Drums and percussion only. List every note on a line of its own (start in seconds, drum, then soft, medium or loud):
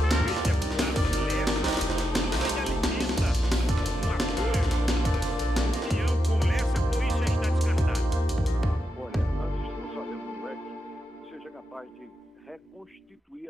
0.11 snare loud
0.11 closed hi-hat loud
0.11 ride medium
0.20 kick medium
0.28 open hi-hat medium
0.28 ride medium
0.37 snare medium
0.45 kick loud
0.45 closed hi-hat loud
0.45 ride medium
0.54 ride soft
0.62 closed hi-hat medium
0.62 ride medium
0.71 snare soft
0.79 snare loud
0.79 closed hi-hat loud
0.79 open hi-hat medium
0.88 cross-stick soft
0.96 kick loud
0.96 open hi-hat medium
0.96 ride medium
1.05 cross-stick soft
1.05 snare soft
1.13 closed hi-hat loud
1.13 ride medium
1.30 closed hi-hat medium
1.30 ride medium
1.47 snare loud
1.47 closed hi-hat loud
1.47 ride medium
1.56 cross-stick soft
1.56 snare medium
1.64 snare medium
1.64 open hi-hat medium
1.68 snare medium
1.68 open hi-hat medium
1.73 snare medium
1.73 open hi-hat medium
1.77 snare medium
1.77 open hi-hat medium
1.81 closed hi-hat loud
1.81 ride medium
1.90 snare medium
1.98 snare medium
1.98 closed hi-hat medium
1.98 ride medium
2.15 snare loud
2.15 closed hi-hat loud
2.15 ride medium
2.24 cross-stick soft
2.32 snare loud
2.32 open hi-hat medium
2.41 cross-stick soft
2.41 snare medium
2.41 open hi-hat medium
2.45 snare medium
2.45 open hi-hat medium
2.49 closed hi-hat loud
2.49 ride medium
2.66 closed hi-hat medium
2.66 ride medium
2.83 snare loud
2.83 closed hi-hat loud
2.83 ride medium
3.00 snare medium
3.00 open hi-hat medium
3.00 ride medium
3.09 snare medium
3.17 kick loud
3.17 closed hi-hat loud
3.17 crash medium
3.17 ride medium
3.26 ride soft
3.35 closed hi-hat medium
3.35 ride medium
3.43 snare soft
3.52 snare loud
3.52 closed hi-hat loud
3.52 open hi-hat medium
3.61 cross-stick soft
3.69 kick loud
3.69 closed hi-hat medium
3.69 ride medium
3.77 cross-stick soft
3.77 snare soft
3.86 closed hi-hat medium
3.86 ride medium
4.03 kick medium
4.03 closed hi-hat medium
4.03 ride medium
4.20 snare loud
4.20 closed hi-hat medium
4.20 ride medium
4.29 cross-stick soft
4.29 snare soft
4.37 snare soft
4.37 closed hi-hat medium
4.37 ride medium
4.54 kick loud
4.54 closed hi-hat medium
4.54 ride medium
4.63 snare medium
4.71 snare medium
4.71 closed hi-hat medium
4.71 ride medium
4.88 snare loud
4.88 closed hi-hat medium
4.88 ride medium
4.97 cross-stick soft
5.05 kick loud
5.05 closed hi-hat medium
5.05 ride medium
5.14 cross-stick soft
5.14 ride soft
5.22 closed hi-hat medium
5.22 ride medium
5.39 closed hi-hat medium
5.39 ride medium
5.56 snare loud
5.56 closed hi-hat medium
5.56 ride medium
5.73 closed hi-hat medium
5.73 ride medium
5.82 snare soft
5.91 kick loud
5.91 closed hi-hat medium
6.08 closed hi-hat medium
6.25 closed hi-hat medium
6.42 kick loud
6.42 closed hi-hat medium
6.59 closed hi-hat medium
6.76 kick medium
6.76 closed hi-hat medium
6.93 closed hi-hat medium
7.10 closed hi-hat medium
7.27 kick loud
7.27 closed hi-hat medium
7.44 closed hi-hat medium
7.61 closed hi-hat medium
7.78 kick loud
7.78 closed hi-hat medium
7.95 closed hi-hat medium
8.12 closed hi-hat medium
8.29 closed hi-hat medium
8.38 kick medium
8.46 closed hi-hat medium
8.63 kick loud
9.14 kick loud